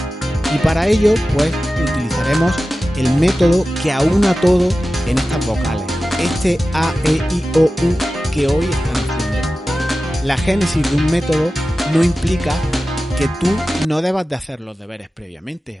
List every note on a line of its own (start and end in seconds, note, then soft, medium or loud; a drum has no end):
0.00 13.85 G#3 medium
0.00 0.19 C4 loud
0.00 0.19 D#4 medium
0.00 13.85 D#4 medium
0.00 0.19 F4 medium
0.00 0.19 G#4 loud
0.00 2.80 G#4 medium
0.11 tambourine soft
0.21 0.31 C2 medium
0.21 0.30 F3 loud
0.21 0.42 C4 medium
0.21 0.42 D#4 medium
0.21 0.42 F4 medium
0.21 0.42 A#4 medium
0.21 closed hi-hat medium
0.21 tambourine medium
0.35 0.42 F1 medium
0.35 kick medium
0.35 tambourine soft
0.45 0.57 D#4 medium
0.45 0.56 F5 medium
0.45 snare loud
0.45 clap loud
0.45 closed hi-hat medium
0.45 tambourine soft
0.58 0.68 F3 loud
0.58 0.70 C4 medium
0.58 0.70 D#4 medium
0.58 0.70 F4 medium
0.58 0.70 G4 loud
0.58 0.68 D#5 medium
0.58 tambourine soft
0.69 0.87 F1 medium
0.69 kick loud
0.69 closed hi-hat medium
0.69 tambourine medium
0.82 snare soft
0.82 tambourine soft
0.92 1.24 F1 loud
0.92 1.15 F3 medium
0.92 kick loud
0.92 closed hi-hat medium
0.92 tambourine soft
1.05 snare soft
1.05 tambourine soft
1.16 1.25 F3 loud
1.16 1.30 C4 loud
1.16 1.30 D#4 medium
1.16 1.30 F4 medium
1.16 1.30 G#4 loud
1.16 kick loud
1.16 closed hi-hat medium
1.16 tambourine medium
1.29 1.83 C2 loud
1.29 1.34 D#3 medium
1.29 kick loud
1.29 tambourine soft
1.40 snare loud
1.40 clap loud
1.40 closed hi-hat medium
1.40 tambourine soft
1.53 1.64 C4 loud
1.53 1.60 D#4 medium
1.53 1.64 D#4 medium
1.53 1.64 F4 loud
1.53 1.64 G#4 loud
1.53 tambourine soft
1.63 2.00 D#5 loud
1.63 snare medium
1.63 closed hi-hat medium
1.63 tambourine medium
1.76 1.84 C4 medium
1.76 kick loud
1.76 tambourine soft
1.87 1.97 D#2 loud
1.87 2.09 C4 loud
1.87 2.09 D#4 medium
1.87 2.09 F4 medium
1.87 2.09 G#4 loud
1.87 closed hi-hat medium
1.87 tambourine soft
2.00 tambourine soft
2.10 2.42 C2 medium
2.10 2.19 F3 loud
2.10 2.31 C4 medium
2.10 2.31 D#4 medium
2.10 2.31 F4 medium
2.10 2.31 A#4 loud
2.10 2.58 C5 loud
2.10 snare medium
2.10 closed hi-hat medium
2.10 tambourine medium
2.23 snare medium
2.23 tambourine soft
2.34 2.46 D#4 medium
2.34 clap loud
2.34 closed hi-hat medium
2.34 tambourine soft
2.47 2.55 G#1 medium
2.47 2.57 F3 loud
2.47 2.59 C4 medium
2.47 2.59 D#4 medium
2.47 2.59 F4 medium
2.47 2.59 G4 loud
2.47 kick medium
2.47 tambourine soft
2.58 snare loud
2.58 closed hi-hat medium
2.58 tambourine medium
2.71 snare loud
2.71 closed hi-hat medium
2.71 tambourine soft
2.82 3.13 F1 loud
2.82 3.04 F3 medium
2.82 6.58 F4 medium
2.82 kick loud
2.82 closed hi-hat medium
2.82 tambourine soft
2.95 closed hi-hat soft
3.05 3.14 F3 loud
3.05 3.19 C4 loud
3.05 3.19 D#4 medium
3.05 3.19 F4 medium
3.05 3.19 G#4 loud
3.05 closed hi-hat medium
3.05 ride medium
3.05 tambourine medium
3.18 3.83 C2 loud
3.18 3.23 D#3 medium
3.18 kick loud
3.18 tambourine soft
3.28 snare loud
3.28 clap loud
3.28 closed hi-hat medium
3.28 tambourine soft
3.42 3.53 C4 loud
3.42 3.53 D#4 medium
3.42 3.49 D#4 medium
3.42 3.53 F4 medium
3.42 3.53 G#4 loud
3.42 kick loud
3.52 closed hi-hat medium
3.52 ride medium
3.52 tambourine medium
3.65 3.73 C4 medium
3.65 tambourine soft
3.76 3.97 C4 loud
3.76 3.98 D#4 medium
3.76 3.98 F4 medium
3.76 3.98 G#4 loud
3.76 closed hi-hat medium
3.76 tambourine soft
3.89 tambourine soft
4.00 4.09 C2 medium
4.00 4.09 F3 loud
4.00 4.20 C4 medium
4.00 4.20 D#4 medium
4.00 4.20 F4 medium
4.00 4.20 A#4 loud
4.00 closed hi-hat medium
4.00 ride medium
4.00 tambourine medium
4.12 4.20 F1 medium
4.12 kick loud
4.12 tambourine soft
4.23 4.35 D#4 medium
4.23 4.34 F5 medium
4.23 snare loud
4.23 clap loud
4.23 closed hi-hat medium
4.23 tambourine soft
4.36 4.46 F3 loud
4.36 4.48 C4 medium
4.36 4.48 D#4 medium
4.36 4.48 F4 medium
4.36 4.48 G4 loud
4.36 4.46 D#5 medium
4.36 tambourine soft
4.47 4.65 F1 medium
4.47 kick loud
4.47 closed hi-hat medium
4.47 ride medium
4.47 tambourine medium
4.60 snare medium
4.60 tambourine soft
4.70 5.02 F1 loud
4.70 4.93 F3 medium
4.70 kick loud
4.70 closed hi-hat medium
4.70 tambourine soft
4.84 snare soft
4.94 5.03 F3 loud
4.94 5.08 C4 loud
4.94 5.08 D#4 medium
4.94 5.08 F4 medium
4.94 5.08 G#4 loud
4.94 kick loud
4.94 closed hi-hat medium
4.94 ride medium
4.94 tambourine medium
5.07 5.61 C2 loud
5.07 5.12 D#3 medium
5.07 kick loud
5.07 tambourine soft
5.17 snare loud
5.17 clap loud
5.17 closed hi-hat medium
5.17 tambourine soft
5.30 5.42 C4 loud
5.30 5.42 D#4 medium
5.30 5.38 D#4 medium
5.30 5.42 F4 medium
5.30 5.42 G#4 loud
5.41 snare medium
5.41 closed hi-hat medium
5.41 ride medium
5.41 tambourine medium
5.54 5.62 C4 medium
5.54 5.64 D#5 medium
5.54 kick loud
5.54 tambourine soft
5.65 5.75 D#2 loud
5.65 5.86 C4 loud
5.65 5.86 D#4 medium
5.65 5.86 F4 medium
5.65 5.86 G#4 loud
5.65 closed hi-hat medium
5.65 tambourine soft
5.78 tambourine soft
5.88 6.44 F1 medium
5.88 5.97 F3 loud
5.88 6.09 C4 medium
5.88 6.09 D#4 medium
5.88 6.09 F4 medium
5.88 6.09 A#4 loud
5.88 snare medium
5.88 closed hi-hat medium
5.88 ride medium
5.88 tambourine medium
6.01 6.08 F5 medium
6.01 snare medium
6.01 tambourine soft
6.12 6.24 D#4 medium
6.12 6.20 F5 medium
6.12 snare loud
6.12 clap loud
6.12 closed hi-hat medium
6.12 tambourine soft
6.19 snare medium
6.19 closed hi-hat medium
6.25 6.35 F3 loud
6.25 6.37 C4 medium
6.25 6.37 D#4 medium
6.25 6.37 F4 medium
6.25 6.37 G4 loud
6.25 snare medium
6.25 closed hi-hat medium
6.25 tambourine soft
6.31 snare medium
6.31 closed hi-hat medium
6.36 kick medium
6.36 closed hi-hat medium
6.36 ride medium
6.36 tambourine medium
6.49 6.57 G#1 loud
6.49 tambourine soft
6.59 6.91 F1 loud
6.59 6.82 F3 medium
6.59 10.36 G4 medium
6.59 kick loud
6.59 closed hi-hat medium
6.59 tambourine soft
6.73 closed hi-hat soft
6.83 6.92 F3 loud
6.83 6.97 C4 loud
6.83 6.97 D#4 medium
6.83 6.97 F4 medium
6.83 6.97 G#4 loud
6.83 closed hi-hat medium
6.83 ride medium
6.83 tambourine medium
6.96 7.61 C2 loud
6.96 7.00 D#3 medium
6.96 kick loud
6.96 tambourine soft
7.06 snare loud
7.06 clap loud
7.06 closed hi-hat medium
7.06 tambourine soft
7.19 7.31 C4 loud
7.19 7.27 D#4 medium
7.19 7.31 D#4 loud
7.19 7.31 F4 medium
7.19 7.31 G#4 loud
7.19 kick loud
7.30 closed hi-hat medium
7.30 ride medium
7.30 tambourine medium
7.43 7.50 C4 medium
7.43 tambourine soft
7.54 7.75 C4 loud
7.54 7.75 D#4 medium
7.54 7.75 F4 medium
7.54 7.76 G#4 loud
7.54 closed hi-hat medium
7.54 tambourine soft
7.67 tambourine soft
7.77 7.87 C2 medium
7.77 7.86 F3 loud
7.77 7.98 C4 medium
7.77 7.98 D#4 medium
7.77 7.98 F4 medium
7.77 7.98 A#4 medium
7.77 closed hi-hat medium
7.77 ride medium
7.77 tambourine medium
7.90 7.98 F1 medium
7.90 kick loud
7.90 tambourine soft
8.01 8.13 D#4 medium
8.01 8.12 F5 medium
8.01 snare loud
8.01 clap loud
8.01 closed hi-hat medium
8.01 tambourine soft
8.13 8.24 F3 loud
8.13 8.26 C4 medium
8.13 8.26 D#4 medium
8.13 8.26 F4 medium
8.13 8.26 G4 loud
8.13 8.24 D#5 medium
8.13 tambourine soft
8.24 8.43 F1 medium
8.24 kick loud
8.24 closed hi-hat medium
8.24 ride medium
8.24 tambourine medium
8.38 snare soft
8.38 tambourine soft
8.48 8.80 F1 loud
8.48 8.71 F3 medium
8.48 kick loud
8.48 closed hi-hat medium
8.48 tambourine soft
8.62 snare soft
8.72 8.81 F3 loud
8.72 8.86 C4 loud
8.72 8.86 D#4 medium
8.72 8.86 F4 medium
8.72 8.86 G#4 loud
8.72 kick loud
8.72 closed hi-hat medium
8.72 ride medium
8.72 tambourine medium
8.85 9.39 C2 loud
8.85 8.89 D#3 medium
8.85 kick loud
8.85 tambourine soft
8.96 snare loud
8.96 clap loud
8.96 closed hi-hat medium
8.96 tambourine soft
9.09 9.21 C4 loud
9.09 9.16 D#4 medium
9.09 9.20 D#4 medium
9.09 9.20 F4 loud
9.09 9.20 G#4 loud
9.19 9.56 D#5 loud
9.19 snare medium
9.19 closed hi-hat medium
9.19 ride medium
9.19 tambourine medium
9.32 9.40 C4 medium
9.32 kick loud
9.32 tambourine soft
9.43 9.53 D#2 loud
9.43 9.65 C4 loud
9.43 9.65 D#4 medium
9.43 9.65 F4 medium
9.43 9.65 G#4 loud
9.43 closed hi-hat medium
9.43 tambourine soft
9.56 tambourine soft
9.66 10.33 C2 medium
9.66 9.75 F3 loud
9.66 9.87 C4 medium
9.66 9.87 D#4 medium
9.66 9.88 F4 medium
9.66 9.87 A#4 medium
9.66 10.14 C5 loud
9.66 snare medium
9.66 closed hi-hat medium
9.66 ride medium
9.66 tambourine medium
9.80 snare medium
9.80 tambourine soft
9.90 10.02 D#4 medium
9.90 snare loud
9.90 clap loud
9.90 closed hi-hat loud
9.90 tambourine soft
10.03 10.13 F3 loud
10.03 10.15 C4 medium
10.03 10.15 D#4 medium
10.03 10.15 F4 medium
10.03 10.15 G4 loud
10.03 tambourine soft
10.14 kick loud
10.14 closed hi-hat medium
10.14 ride medium
10.14 tambourine medium
10.27 tambourine soft
10.37 10.69 F1 loud
10.37 10.60 F3 medium
10.37 13.85 F4 loud
10.37 kick loud
10.37 closed hi-hat medium
10.37 tambourine soft
10.51 closed hi-hat soft
10.61 10.70 F3 loud
10.61 10.75 C4 loud
10.61 10.75 D#4 medium
10.61 10.75 F4 medium
10.61 10.75 G#4 loud
10.61 closed hi-hat medium
10.61 ride medium
10.61 tambourine medium
10.74 11.40 C2 loud
10.74 10.79 D#3 medium
10.74 kick loud
10.74 tambourine soft
10.85 snare loud
10.85 clap loud
10.85 closed hi-hat medium
10.85 tambourine soft
10.98 11.09 C4 loud
10.98 11.09 D#4 loud
10.98 11.05 D#4 medium
10.98 11.09 F4 loud
10.98 11.09 G#4 loud
10.98 kick loud
11.08 closed hi-hat medium
11.08 ride medium
11.08 tambourine medium
11.21 11.29 C4 medium
11.21 tambourine soft
11.32 11.54 C4 loud
11.32 11.54 D#4 medium
11.32 11.54 F4 medium
11.32 11.54 G#4 loud
11.32 closed hi-hat medium
11.32 tambourine soft
11.45 tambourine soft
11.56 11.65 C2 medium
11.56 11.65 F3 loud
11.56 11.77 C4 medium
11.56 11.76 D#4 medium
11.56 11.76 F4 medium
11.56 11.76 A#4 medium
11.56 closed hi-hat medium
11.56 ride medium
11.56 tambourine medium
11.69 11.77 F1 medium
11.69 kick loud
11.69 tambourine soft
11.79 11.91 D#4 medium
11.79 11.90 F5 medium
11.79 snare loud
11.79 clap loud
11.79 closed hi-hat loud
11.79 tambourine soft
11.92 12.02 F3 loud
11.92 12.04 C4 medium
11.92 12.04 D#4 medium
11.92 12.04 F4 medium
11.92 12.04 G4 loud
11.92 12.02 D#5 medium
11.92 tambourine soft
12.03 12.21 F1 medium
12.03 kick loud
12.03 closed hi-hat medium
12.03 ride medium
12.03 tambourine medium
12.16 snare soft
12.16 tambourine soft
12.27 12.58 F1 loud
12.27 12.49 F3 medium
12.27 kick loud
12.27 closed hi-hat medium
12.27 tambourine soft
12.40 snare medium
12.50 12.59 F3 loud
12.50 12.64 C4 loud
12.50 12.64 D#4 medium
12.50 12.64 F4 medium
12.50 12.64 G#4 loud
12.50 kick loud
12.50 closed hi-hat medium
12.50 ride medium
12.50 tambourine medium
12.63 13.17 C2 loud
12.63 12.67 D#3 medium
12.63 kick loud
12.63 tambourine soft
12.74 snare loud
12.74 clap loud
12.74 closed hi-hat medium
12.74 tambourine soft
12.87 12.99 C4 loud
12.87 12.94 D#4 medium
12.87 12.99 D#4 loud
12.87 12.99 F4 medium
12.87 12.99 G#4 loud
12.97 snare medium
12.97 closed hi-hat medium
12.97 ride medium
12.97 tambourine medium
13.10 13.18 C4 medium
13.10 13.20 D#5 medium
13.10 kick loud
13.10 tambourine soft
13.21 13.31 D#2 loud
13.21 13.43 C4 loud
13.21 13.43 D#4 medium
13.21 13.43 F4 medium
13.21 13.43 G#4 loud
13.21 closed hi-hat medium
13.21 tambourine soft
13.34 tambourine soft
13.45 13.85 F1 medium
13.45 13.53 F3 loud
13.45 13.65 C4 medium
13.45 13.65 D#4 medium
13.45 13.65 F4 medium
13.45 13.65 A#4 loud
13.45 snare medium
13.45 closed hi-hat medium
13.45 ride medium
13.45 tambourine medium
13.58 13.64 F5 medium
13.58 snare medium
13.58 tambourine soft
13.68 13.80 D#4 medium
13.68 13.76 F5 medium
13.68 snare medium
13.68 clap loud
13.68 closed hi-hat medium
13.68 tambourine soft
13.75 snare medium
13.75 closed hi-hat medium
13.81 13.85 F3 loud
13.81 13.85 C4 medium
13.81 13.85 D#4 medium
13.81 13.85 F4 medium
13.81 13.85 G4 loud
13.81 snare medium
13.81 closed hi-hat medium
13.81 tambourine soft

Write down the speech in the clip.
Y para ello, pues utilizaremos el método que aúna todo en estas vocales, este A, E, I, O, U que hoy están haciendo. La génesis de un método no implica que tú no debas de hacer los deberes previamente.